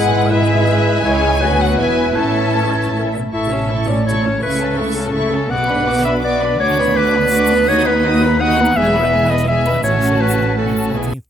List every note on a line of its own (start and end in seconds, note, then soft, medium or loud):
0.00 1.04 G#1 medium
0.00 1.04 G#2 medium
0.00 0.31 G#3 medium
0.00 1.00 G#3 medium
0.00 0.30 E4 medium
0.00 0.31 E4 soft
0.00 1.00 E4 soft
0.00 0.31 G#4 medium
0.00 0.30 B4 medium
0.00 0.31 B4 medium
0.00 0.31 F#5 medium
0.31 1.03 G#3 medium
0.31 1.02 E4 medium
0.31 1.03 E4 medium
0.31 1.03 G#4 medium
0.31 1.02 B4 medium
0.31 1.03 B4 medium
0.31 1.03 E5 medium
1.04 1.41 C#2 soft
1.04 1.41 C#2 medium
1.04 1.41 G#3 medium
1.04 1.44 G#3 medium
1.04 1.39 G#3 medium
1.04 1.41 E4 medium
1.04 1.42 E4 medium
1.04 1.39 E4 medium
1.04 1.41 G#4 medium
1.04 1.43 C#5 medium
1.04 1.42 C#5 medium
1.04 1.60 G#5 medium
1.41 1.79 D2 medium
1.41 1.80 F#3 medium
1.41 1.78 B3 soft
1.41 2.14 B3 medium
1.41 1.81 D4 soft
1.41 1.79 F#4 soft
1.41 1.78 F#4 medium
1.41 1.77 F#4 medium
1.41 1.78 B4 medium
1.41 1.78 B4 soft
1.61 1.79 F#5 medium
1.78 2.17 E1 soft
1.78 2.17 E2 soft
1.78 2.16 E3 soft
1.78 2.16 B3 soft
1.78 2.15 E4 soft
1.78 3.10 E4 medium
1.78 2.16 E4 soft
1.78 2.17 B4 medium
1.78 2.17 B4 soft
1.78 2.16 E5 soft
1.78 2.16 G#5 medium
2.16 3.13 A1 soft
2.16 3.13 A2 soft
2.16 3.11 E3 soft
2.16 3.13 C#4 soft
2.16 3.10 C#4 soft
2.16 3.11 E4 soft
2.16 3.13 A4 soft
2.16 3.13 C#5 soft
2.16 3.11 E5 soft
2.16 2.93 A5 medium
3.32 4.38 A1 soft
3.32 4.38 A2 soft
3.32 3.50 E4 soft
3.32 3.50 A4 soft
3.32 3.89 E5 medium
3.32 3.50 C#6 soft
3.51 3.70 C#4 soft
3.51 3.70 C#5 soft
3.51 3.70 A5 soft
3.69 3.88 E4 soft
3.69 3.88 A4 soft
3.69 3.88 C#6 soft
3.88 4.06 C#4 soft
3.88 4.06 C#5 soft
3.88 4.06 D5 medium
3.88 4.07 A5 soft
4.06 4.23 E4 soft
4.06 4.23 A4 soft
4.06 4.41 C#5 medium
4.06 4.23 C#6 soft
4.24 4.42 C#4 soft
4.24 4.42 C#5 soft
4.24 4.42 A5 soft
4.42 5.50 C#2 soft
4.42 5.51 C#3 medium
4.42 4.59 A3 soft
4.42 4.59 E4 soft
4.42 4.78 B4 medium
4.42 4.59 C#6 soft
4.60 4.79 C#4 soft
4.60 4.78 A4 soft
4.60 4.78 A5 soft
4.78 4.97 A3 soft
4.78 4.96 E4 soft
4.78 5.52 A4 medium
4.78 4.96 C#6 soft
4.96 5.14 C#4 soft
4.96 5.14 A4 soft
4.96 5.14 A5 soft
5.14 5.31 A3 soft
5.14 5.31 E4 soft
5.14 5.31 C#6 soft
5.32 5.51 C#4 soft
5.32 5.51 A4 soft
5.32 5.50 A5 soft
5.50 6.61 B1 medium
5.50 6.60 B2 medium
5.50 5.68 B3 medium
5.50 5.68 F#4 medium
5.50 6.04 F#5 medium
5.50 5.68 D6 medium
5.68 5.88 D4 medium
5.68 5.87 B4 soft
5.68 5.87 B5 soft
5.87 6.06 B3 medium
5.87 6.06 F#4 soft
5.87 6.05 D6 medium
6.05 6.24 D4 soft
6.05 6.24 B4 soft
6.05 6.13 E5 medium
6.05 6.24 B5 medium
6.23 6.41 B3 soft
6.23 6.41 F#4 soft
6.23 6.59 D5 medium
6.23 6.41 D6 medium
6.41 6.59 D4 soft
6.41 6.60 B4 soft
6.41 6.60 B5 medium
6.60 7.67 D2 medium
6.60 6.77 D4 medium
6.60 6.77 F#4 medium
6.60 6.98 C#5 medium
6.60 6.77 D6 medium
6.78 6.97 B3 medium
6.78 6.97 D4 medium
6.78 6.97 B5 medium
6.96 7.15 D4 medium
6.96 7.15 F#4 medium
6.96 7.70 B4 medium
6.96 7.14 D6 medium
7.14 7.33 B3 medium
7.14 7.33 D4 medium
7.14 7.32 B5 medium
7.31 7.49 D4 medium
7.31 7.49 F#4 medium
7.31 7.49 D6 medium
7.50 7.69 B3 medium
7.50 7.69 D4 medium
7.50 7.68 B5 medium
7.67 8.77 D#2 medium
7.67 7.86 D#4 medium
7.67 7.86 F#4 medium
7.67 7.88 C#5 loud
7.67 7.85 D#6 medium
7.86 8.05 B3 medium
7.86 8.05 D#4 medium
7.86 8.42 B4 medium
7.86 8.04 B5 medium
8.04 8.23 D#4 medium
8.04 8.24 F#4 medium
8.04 8.23 D#6 medium
8.22 8.41 B3 medium
8.22 8.41 D#4 medium
8.22 8.41 B5 medium
8.40 8.58 D#4 medium
8.40 8.58 F#4 medium
8.40 8.78 F#5 medium
8.40 8.57 D#6 medium
8.58 8.77 B3 soft
8.58 8.77 D#4 medium
8.58 8.76 B5 medium
8.77 9.82 E1 medium
8.77 9.82 E2 medium
8.77 8.94 G#3 medium
8.77 8.94 G#4 medium
8.77 9.32 E5 loud
8.77 8.94 G#5 medium
8.94 9.13 B3 soft
8.94 9.13 B4 medium
8.94 9.12 B5 medium
9.12 9.31 G#3 medium
9.12 9.31 G#4 soft
9.12 9.31 G#5 medium
9.30 9.48 B3 soft
9.30 9.49 B4 soft
9.30 9.48 D#5 medium
9.30 9.49 B5 medium
9.48 9.65 G#3 soft
9.48 9.65 G#4 medium
9.48 9.83 E5 medium
9.48 9.65 G#5 medium
9.66 9.84 B3 soft
9.66 9.85 B4 soft
9.66 9.85 B5 soft
9.84 10.92 A1 medium
9.84 10.92 A2 medium
9.84 10.54 C#4 medium
9.84 10.54 F#4 medium
9.84 10.22 C#5 medium
9.84 10.55 A5 medium
10.21 10.57 B4 medium
10.58 10.95 C#4 soft
10.58 10.95 F#4 soft
10.58 10.98 A4 medium
10.58 10.96 A5 soft
10.96 11.14 B1 soft
10.96 11.14 B2 soft
10.96 11.14 B3 soft
10.96 11.14 E4 soft
10.96 11.14 G#4 medium
10.96 11.14 G#5 soft